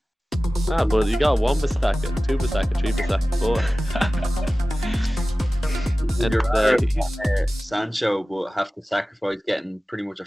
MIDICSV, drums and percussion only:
0, 0, Header, 1, 2, 480
1, 0, Start_track
1, 0, Tempo, 461538
1, 336, Time_signature, 4, 2, 24, 8
1, 8871, End_track
2, 0, Start_track
2, 0, Title_t, "Drums"
2, 335, Note_on_c, 9, 36, 109
2, 336, Note_on_c, 9, 42, 94
2, 439, Note_off_c, 9, 36, 0
2, 440, Note_off_c, 9, 42, 0
2, 459, Note_on_c, 9, 42, 52
2, 563, Note_off_c, 9, 42, 0
2, 576, Note_on_c, 9, 46, 100
2, 680, Note_off_c, 9, 46, 0
2, 699, Note_on_c, 9, 42, 52
2, 803, Note_off_c, 9, 42, 0
2, 815, Note_on_c, 9, 36, 115
2, 815, Note_on_c, 9, 42, 90
2, 919, Note_off_c, 9, 36, 0
2, 919, Note_off_c, 9, 42, 0
2, 939, Note_on_c, 9, 42, 53
2, 1043, Note_off_c, 9, 42, 0
2, 1055, Note_on_c, 9, 46, 99
2, 1159, Note_off_c, 9, 46, 0
2, 1179, Note_on_c, 9, 42, 51
2, 1283, Note_off_c, 9, 42, 0
2, 1295, Note_on_c, 9, 36, 115
2, 1296, Note_on_c, 9, 42, 97
2, 1399, Note_off_c, 9, 36, 0
2, 1400, Note_off_c, 9, 42, 0
2, 1419, Note_on_c, 9, 42, 53
2, 1523, Note_off_c, 9, 42, 0
2, 1535, Note_on_c, 9, 46, 103
2, 1639, Note_off_c, 9, 46, 0
2, 1659, Note_on_c, 9, 42, 55
2, 1763, Note_off_c, 9, 42, 0
2, 1774, Note_on_c, 9, 36, 117
2, 1775, Note_on_c, 9, 42, 97
2, 1878, Note_off_c, 9, 36, 0
2, 1879, Note_off_c, 9, 42, 0
2, 1899, Note_on_c, 9, 42, 53
2, 2003, Note_off_c, 9, 42, 0
2, 2016, Note_on_c, 9, 46, 100
2, 2120, Note_off_c, 9, 46, 0
2, 2140, Note_on_c, 9, 42, 57
2, 2244, Note_off_c, 9, 42, 0
2, 2254, Note_on_c, 9, 36, 122
2, 2256, Note_on_c, 9, 42, 94
2, 2358, Note_off_c, 9, 36, 0
2, 2360, Note_off_c, 9, 42, 0
2, 2380, Note_on_c, 9, 42, 51
2, 2484, Note_off_c, 9, 42, 0
2, 2494, Note_on_c, 9, 36, 56
2, 2496, Note_on_c, 9, 46, 106
2, 2598, Note_off_c, 9, 36, 0
2, 2600, Note_off_c, 9, 46, 0
2, 2620, Note_on_c, 9, 42, 54
2, 2724, Note_off_c, 9, 42, 0
2, 2734, Note_on_c, 9, 36, 126
2, 2735, Note_on_c, 9, 42, 96
2, 2838, Note_off_c, 9, 36, 0
2, 2839, Note_off_c, 9, 42, 0
2, 2859, Note_on_c, 9, 42, 54
2, 2963, Note_off_c, 9, 42, 0
2, 2976, Note_on_c, 9, 46, 104
2, 3080, Note_off_c, 9, 46, 0
2, 3100, Note_on_c, 9, 42, 52
2, 3204, Note_off_c, 9, 42, 0
2, 3214, Note_on_c, 9, 36, 123
2, 3216, Note_on_c, 9, 42, 96
2, 3318, Note_off_c, 9, 36, 0
2, 3320, Note_off_c, 9, 42, 0
2, 3340, Note_on_c, 9, 42, 55
2, 3444, Note_off_c, 9, 42, 0
2, 3456, Note_on_c, 9, 46, 108
2, 3560, Note_off_c, 9, 46, 0
2, 3579, Note_on_c, 9, 42, 53
2, 3683, Note_off_c, 9, 42, 0
2, 3694, Note_on_c, 9, 36, 123
2, 3695, Note_on_c, 9, 42, 99
2, 3798, Note_off_c, 9, 36, 0
2, 3799, Note_off_c, 9, 42, 0
2, 3819, Note_on_c, 9, 42, 56
2, 3923, Note_off_c, 9, 42, 0
2, 3936, Note_on_c, 9, 46, 100
2, 4040, Note_off_c, 9, 46, 0
2, 4060, Note_on_c, 9, 42, 55
2, 4164, Note_off_c, 9, 42, 0
2, 4174, Note_on_c, 9, 36, 121
2, 4175, Note_on_c, 9, 82, 88
2, 4176, Note_on_c, 9, 42, 91
2, 4278, Note_off_c, 9, 36, 0
2, 4279, Note_off_c, 9, 82, 0
2, 4280, Note_off_c, 9, 42, 0
2, 4298, Note_on_c, 9, 38, 55
2, 4299, Note_on_c, 9, 42, 52
2, 4402, Note_off_c, 9, 38, 0
2, 4403, Note_off_c, 9, 42, 0
2, 4415, Note_on_c, 9, 46, 109
2, 4415, Note_on_c, 9, 82, 67
2, 4519, Note_off_c, 9, 46, 0
2, 4519, Note_off_c, 9, 82, 0
2, 4538, Note_on_c, 9, 42, 45
2, 4539, Note_off_c, 9, 42, 0
2, 4539, Note_on_c, 9, 42, 53
2, 4643, Note_off_c, 9, 42, 0
2, 4654, Note_on_c, 9, 36, 126
2, 4654, Note_on_c, 9, 38, 115
2, 4654, Note_on_c, 9, 82, 83
2, 4655, Note_on_c, 9, 42, 94
2, 4758, Note_off_c, 9, 36, 0
2, 4758, Note_off_c, 9, 38, 0
2, 4758, Note_off_c, 9, 82, 0
2, 4759, Note_off_c, 9, 42, 0
2, 4779, Note_on_c, 9, 42, 53
2, 4883, Note_off_c, 9, 42, 0
2, 4895, Note_on_c, 9, 82, 68
2, 4896, Note_on_c, 9, 46, 103
2, 4999, Note_off_c, 9, 82, 0
2, 5000, Note_off_c, 9, 46, 0
2, 5018, Note_on_c, 9, 42, 44
2, 5019, Note_off_c, 9, 42, 0
2, 5019, Note_on_c, 9, 42, 53
2, 5123, Note_off_c, 9, 42, 0
2, 5134, Note_on_c, 9, 46, 79
2, 5135, Note_on_c, 9, 36, 125
2, 5135, Note_on_c, 9, 42, 93
2, 5238, Note_off_c, 9, 46, 0
2, 5239, Note_off_c, 9, 36, 0
2, 5239, Note_off_c, 9, 42, 0
2, 5259, Note_on_c, 9, 42, 54
2, 5363, Note_off_c, 9, 42, 0
2, 5375, Note_on_c, 9, 82, 67
2, 5376, Note_on_c, 9, 46, 116
2, 5479, Note_off_c, 9, 82, 0
2, 5480, Note_off_c, 9, 46, 0
2, 5498, Note_on_c, 9, 42, 45
2, 5499, Note_off_c, 9, 42, 0
2, 5499, Note_on_c, 9, 42, 55
2, 5603, Note_off_c, 9, 42, 0
2, 5615, Note_on_c, 9, 36, 115
2, 5615, Note_on_c, 9, 38, 115
2, 5615, Note_on_c, 9, 42, 91
2, 5615, Note_on_c, 9, 82, 91
2, 5719, Note_off_c, 9, 36, 0
2, 5719, Note_off_c, 9, 38, 0
2, 5719, Note_off_c, 9, 42, 0
2, 5719, Note_off_c, 9, 82, 0
2, 5739, Note_on_c, 9, 38, 54
2, 5739, Note_on_c, 9, 42, 53
2, 5843, Note_off_c, 9, 38, 0
2, 5843, Note_off_c, 9, 42, 0
2, 5855, Note_on_c, 9, 38, 40
2, 5855, Note_on_c, 9, 82, 66
2, 5856, Note_on_c, 9, 46, 109
2, 5959, Note_off_c, 9, 38, 0
2, 5959, Note_off_c, 9, 82, 0
2, 5960, Note_off_c, 9, 46, 0
2, 5978, Note_on_c, 9, 42, 57
2, 6082, Note_off_c, 9, 42, 0
2, 6095, Note_on_c, 9, 36, 116
2, 6096, Note_on_c, 9, 42, 93
2, 6199, Note_off_c, 9, 36, 0
2, 6200, Note_off_c, 9, 42, 0
2, 6220, Note_on_c, 9, 42, 52
2, 6324, Note_off_c, 9, 42, 0
2, 6335, Note_on_c, 9, 36, 59
2, 6336, Note_on_c, 9, 46, 111
2, 6439, Note_off_c, 9, 36, 0
2, 6440, Note_off_c, 9, 46, 0
2, 6459, Note_on_c, 9, 42, 53
2, 6563, Note_off_c, 9, 42, 0
2, 6574, Note_on_c, 9, 36, 125
2, 6575, Note_on_c, 9, 42, 90
2, 6678, Note_off_c, 9, 36, 0
2, 6679, Note_off_c, 9, 42, 0
2, 6699, Note_on_c, 9, 42, 49
2, 6803, Note_off_c, 9, 42, 0
2, 6816, Note_on_c, 9, 46, 108
2, 6920, Note_off_c, 9, 46, 0
2, 6939, Note_on_c, 9, 42, 51
2, 7043, Note_off_c, 9, 42, 0
2, 7055, Note_on_c, 9, 36, 124
2, 7055, Note_on_c, 9, 42, 92
2, 7159, Note_off_c, 9, 36, 0
2, 7159, Note_off_c, 9, 42, 0
2, 7179, Note_on_c, 9, 42, 53
2, 7283, Note_off_c, 9, 42, 0
2, 7295, Note_on_c, 9, 46, 110
2, 7399, Note_off_c, 9, 46, 0
2, 7420, Note_on_c, 9, 42, 53
2, 7524, Note_off_c, 9, 42, 0
2, 7535, Note_on_c, 9, 36, 117
2, 7536, Note_on_c, 9, 42, 92
2, 7639, Note_off_c, 9, 36, 0
2, 7640, Note_off_c, 9, 42, 0
2, 7660, Note_on_c, 9, 42, 53
2, 7764, Note_off_c, 9, 42, 0
2, 7776, Note_on_c, 9, 46, 113
2, 7880, Note_off_c, 9, 46, 0
2, 7899, Note_on_c, 9, 42, 54
2, 8003, Note_off_c, 9, 42, 0
2, 8871, End_track
0, 0, End_of_file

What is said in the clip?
Ah, but you got one Bissaka, two Bissaka, three Bissaka, four. Would And you uh, he's, uh, Sancho but have to sacrifice getting pretty much a